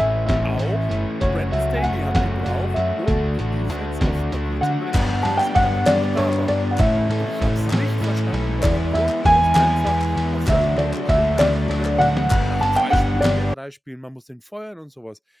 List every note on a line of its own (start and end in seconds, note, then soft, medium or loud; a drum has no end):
0.00 0.25 A1 medium
0.00 0.25 A2 medium
0.00 0.25 E3 medium
0.00 0.26 A3 medium
0.00 0.26 C#4 medium
0.00 0.26 E4 medium
0.00 0.25 E5 loud
0.26 0.57 A1 medium
0.26 0.56 A2 medium
0.26 0.56 E3 medium
0.26 0.57 A3 medium
0.26 0.57 C#4 medium
0.26 0.57 E4 medium
0.26 0.93 E5 medium
0.26 kick medium
0.26 snare loud
0.26 closed hi-hat medium
0.57 0.87 A1 medium
0.57 0.87 A2 medium
0.57 0.88 E3 medium
0.57 0.89 A3 medium
0.57 0.88 C#4 medium
0.57 0.89 E4 medium
0.57 closed hi-hat medium
0.61 0.92 A3 medium
0.89 1.05 G1 medium
0.89 1.19 A2 medium
0.89 1.19 E3 medium
0.89 1.20 A3 medium
0.89 1.19 C#4 medium
0.89 1.20 E4 medium
0.89 closed hi-hat medium
1.20 1.50 F#1 loud
1.20 1.50 F#3 medium
1.20 1.51 A3 loud
1.20 1.51 C#4 loud
1.20 1.52 F#4 loud
1.20 1.53 C#5 medium
1.20 kick medium
1.20 closed hi-hat medium
1.51 1.86 C#2 medium
1.51 1.82 F#3 medium
1.51 1.82 A3 medium
1.51 1.82 C#4 medium
1.51 1.83 F#4 medium
1.51 1.75 E5 medium
1.51 closed hi-hat soft
1.77 1.84 G#5 medium
1.82 2.12 F#1 medium
1.82 2.14 F#3 medium
1.82 2.14 A3 medium
1.82 2.14 C#4 medium
1.82 2.16 F#4 medium
1.82 2.12 F#5 medium
1.82 closed hi-hat medium
2.14 2.42 F#1 medium
2.14 2.45 F#3 medium
2.14 2.44 A3 medium
2.14 2.45 C#4 medium
2.14 2.46 F#4 medium
2.14 2.79 F#5 medium
2.14 kick medium
2.14 snare loud
2.14 closed hi-hat medium
2.45 2.73 F#1 medium
2.45 2.76 F#3 medium
2.45 2.76 A3 medium
2.45 2.76 C#4 medium
2.45 2.77 F#4 medium
2.45 closed hi-hat medium
2.74 2.91 F#2 medium
2.74 3.07 F#3 medium
2.74 3.06 A3 medium
2.74 3.06 C#4 medium
2.74 3.08 F#4 medium
2.74 3.07 E5 medium
2.74 closed hi-hat medium
3.06 3.35 D2 loud
3.06 3.37 D3 medium
3.06 3.38 A3 medium
3.06 3.38 D4 loud
3.06 3.39 F#4 medium
3.06 4.57 A4 medium
3.06 kick loud
3.06 closed hi-hat medium
3.38 3.69 A1 medium
3.38 3.69 D3 medium
3.38 3.69 A3 medium
3.38 3.70 D4 medium
3.38 3.70 F#4 medium
3.38 closed hi-hat soft
3.69 3.97 D2 medium
3.69 4.00 D3 medium
3.69 4.00 A3 medium
3.69 4.01 D4 medium
3.69 4.01 F#4 medium
3.69 closed hi-hat medium
4.01 4.29 D2 medium
4.01 4.32 D3 medium
4.01 4.32 A3 medium
4.01 4.32 D4 medium
4.01 4.32 F#4 medium
4.01 kick medium
4.01 snare loud
4.01 closed hi-hat medium
4.32 4.60 D2 medium
4.32 4.61 D3 medium
4.32 4.62 A3 medium
4.32 4.62 D4 medium
4.32 4.62 F#4 medium
4.32 closed hi-hat medium
4.61 4.76 D3 medium
4.61 4.91 D3 medium
4.61 4.92 A3 medium
4.61 4.92 D4 medium
4.61 4.92 F#4 medium
4.61 5.25 F#5 medium
4.61 closed hi-hat medium
4.92 5.21 G2 medium
4.92 5.24 D3 medium
4.92 5.24 G3 medium
4.92 5.23 B3 medium
4.92 5.22 D4 loud
4.92 kick loud
4.92 clap medium
4.92 crash loud
4.92 ride loud
4.97 5.23 G4 medium
5.23 5.39 G2 loud
5.23 5.53 D3 medium
5.23 5.53 G3 medium
5.23 5.54 B3 medium
5.23 5.54 D4 medium
5.23 5.57 G4 medium
5.23 5.38 A5 medium
5.23 ride medium
5.37 5.53 G5 medium
5.37 clap medium
5.54 5.83 G2 loud
5.54 5.86 D3 medium
5.54 5.86 G3 medium
5.54 5.86 B3 medium
5.54 5.85 D4 medium
5.54 5.87 F#5 loud
5.54 kick medium
5.54 clap soft
5.54 ride medium
5.59 5.85 G4 medium
5.86 6.14 G2 medium
5.86 6.16 D3 medium
5.86 6.16 G3 medium
5.86 6.16 B3 medium
5.86 6.17 D4 medium
5.86 6.19 G4 medium
5.86 6.18 D5 loud
5.86 snare loud
5.86 clap medium
5.86 ride loud
6.17 6.45 G2 medium
6.17 6.48 D3 medium
6.17 6.47 G3 medium
6.17 6.47 B3 medium
6.17 6.47 D4 medium
6.17 6.79 G4 medium
6.17 6.49 C#5 medium
6.17 ride medium
6.33 clap medium
6.48 6.76 G2 medium
6.48 6.78 D3 medium
6.48 6.78 G3 medium
6.48 6.79 B3 medium
6.48 6.79 D4 medium
6.48 6.73 D5 medium
6.48 ride medium
6.71 6.78 F#5 medium
6.78 7.06 A2 medium
6.78 7.09 E3 medium
6.78 7.09 A3 medium
6.78 7.09 C#4 loud
6.78 7.08 E4 loud
6.78 7.07 A4 loud
6.78 7.44 E5 medium
6.78 kick loud
6.78 clap medium
6.78 ride medium
7.08 7.23 A2 loud
7.08 7.39 E3 medium
7.08 7.40 A3 medium
7.08 7.40 C#4 medium
7.08 7.40 E4 medium
7.08 7.42 A4 medium
7.08 ride medium
7.40 7.68 A2 loud
7.40 7.70 E3 medium
7.40 7.70 A3 medium
7.40 7.69 C#4 medium
7.40 7.69 E4 medium
7.40 7.69 A4 medium
7.40 kick medium
7.40 clap soft
7.40 ride medium
7.70 7.99 A2 medium
7.70 8.01 E3 medium
7.70 8.01 A3 medium
7.70 8.01 C#4 medium
7.70 8.01 E4 medium
7.70 8.03 A4 medium
7.70 snare loud
7.70 clap medium
7.70 ride medium
8.01 8.29 A2 medium
8.01 8.33 E3 medium
8.01 8.32 A3 medium
8.01 8.32 C#4 medium
8.01 8.32 E4 medium
8.01 8.63 A4 medium
8.01 ride medium
8.18 clap medium
8.33 8.60 B1 medium
8.33 8.63 E3 medium
8.33 8.64 A3 medium
8.33 8.64 C#4 medium
8.33 8.63 E4 medium
8.33 ride medium
8.63 8.91 E2 medium
8.63 8.94 E3 medium
8.63 8.94 G#3 medium
8.63 8.93 B3 loud
8.63 8.92 E4 loud
8.63 8.92 G#4 medium
8.63 8.91 D5 medium
8.63 kick loud
8.63 clap loud
8.63 ride medium
8.93 9.08 E2 loud
8.93 9.25 E3 medium
8.93 9.25 G#3 medium
8.93 9.25 B3 medium
8.93 9.24 E4 medium
8.93 9.24 G#4 medium
8.93 9.25 E5 medium
8.93 ride medium
9.09 clap medium
9.25 9.52 E2 medium
9.25 9.55 E3 medium
9.25 9.54 G#3 medium
9.25 9.54 B3 medium
9.25 9.53 E4 medium
9.25 9.54 G#4 medium
9.25 9.53 G#5 loud
9.25 kick medium
9.25 clap soft
9.25 ride medium
9.54 9.83 E2 medium
9.54 9.83 E3 medium
9.54 9.83 G#3 medium
9.54 9.84 B3 medium
9.54 9.85 E4 medium
9.54 9.87 G#4 medium
9.54 10.12 G#5 medium
9.54 snare loud
9.54 clap loud
9.54 ride loud
9.84 10.13 E2 medium
9.84 10.16 E3 medium
9.84 10.15 G#3 medium
9.84 10.16 B3 medium
9.84 10.15 E4 medium
9.84 ride medium
9.88 10.47 G#4 medium
10.02 clap medium
10.16 10.44 E2 medium
10.16 10.46 E3 medium
10.16 10.47 G#3 medium
10.16 10.47 B3 medium
10.16 10.47 E4 medium
10.16 ride medium
10.46 10.75 D2 medium
10.46 10.77 D3 loud
10.46 11.06 F#3 medium
10.46 10.76 A3 medium
10.46 10.76 D4 medium
10.46 10.76 F#4 medium
10.46 10.76 A4 medium
10.46 10.80 E5 medium
10.46 kick loud
10.46 clap medium
10.46 ride medium
10.63 clap soft
10.77 10.91 D2 medium
10.77 11.07 D3 medium
10.77 11.07 A3 medium
10.77 11.08 D4 medium
10.77 11.08 F#4 medium
10.77 11.09 A4 medium
10.77 11.06 D5 medium
10.77 clap soft
10.77 ride medium
10.93 clap medium
11.07 11.36 D2 loud
11.07 11.39 D3 medium
11.07 11.41 F#3 medium
11.07 11.39 A3 medium
11.07 11.38 D4 medium
11.07 11.38 F#4 medium
11.07 11.38 A4 medium
11.07 11.40 E5 loud
11.07 kick medium
11.07 ride medium
11.24 clap soft
11.39 11.66 D2 medium
11.39 11.68 D3 medium
11.39 11.67 F#3 medium
11.39 11.69 A3 medium
11.39 11.69 D4 medium
11.39 11.69 F#4 medium
11.39 11.70 A4 medium
11.39 12.02 D5 medium
11.39 snare loud
11.39 clap medium
11.39 ride loud
11.54 clap soft
11.68 11.97 D2 medium
11.68 12.00 D3 medium
11.68 12.29 F#3 medium
11.68 12.00 A3 medium
11.68 11.99 D4 medium
11.68 11.98 F#4 medium
11.68 12.30 A4 medium
11.68 clap soft
11.68 ride medium
11.85 clap medium
11.98 12.27 D2 medium
11.98 12.30 D3 medium
11.98 12.30 A3 medium
11.98 12.29 D4 medium
11.98 12.30 F#4 medium
11.98 12.57 F#5 loud
11.98 high tom medium
11.98 ride medium
12.17 snare medium
12.30 12.59 G1 loud
12.30 12.62 G3 medium
12.30 12.61 B3 medium
12.30 12.61 D4 loud
12.30 12.60 G4 loud
12.30 kick loud
12.30 clap loud
12.30 crash medium
12.61 12.75 G1 medium
12.61 12.90 G3 medium
12.61 12.91 B3 medium
12.61 12.92 D4 medium
12.61 12.92 G4 medium
12.61 12.77 A5 medium
12.61 ride medium
12.76 12.93 G5 medium
12.76 clap medium
12.90 13.20 G1 loud
12.90 13.23 G3 medium
12.90 13.21 B3 medium
12.90 13.22 D4 medium
12.90 13.21 G4 medium
12.90 13.23 F#5 loud
12.90 kick medium
12.90 clap soft
12.90 ride medium
13.21 13.50 G1 medium
13.21 13.53 G3 medium
13.21 13.53 B3 medium
13.21 13.53 D4 medium
13.21 13.53 G4 medium
13.21 13.50 D5 medium
13.21 clap medium
13.21 ride loud
13.25 snare loud